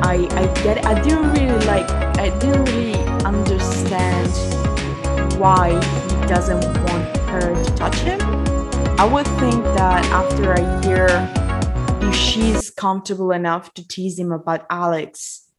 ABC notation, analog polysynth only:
X:1
M:4/4
L:1/16
Q:1/4=114
K:C#dor
V:1 name="Analog polysynth"
[G,CEGc]2 z [G,CEGc]2 z2 [G,CEGc]2 z2 [G,CEGc]2 z2 [G,CEGc] | z3 [A,CFAc]2 z2 [A,CFAd]2 z2 [A,CFAd]2 z2 [A,CFAc] | z3 [G,CEGc]2 z2 [G,CEGc]2 z2 [G,CEGc]2 z2 [G,CEGc] | z3 [A,B,DGA]2 z2 [A,B,DGA]2 z2 [A,B,DGA]2 z [G,CEGc]2- |
[G,CEGc]2 z [G,CEGe]2 z2 [G,CEGc]2 z2 [G,CEGc]2 z2 [G,CEGc] | z3 [A,CFAc]2 z2 [A,CFAc] z3 [B,DFBd]2 z2 [B,DFBd] |]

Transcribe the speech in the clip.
I I get it. I didn't really like I didn't really understand why he doesn't want her to touch him. I would think that after a year if she's comfortable enough to tease him about Alex,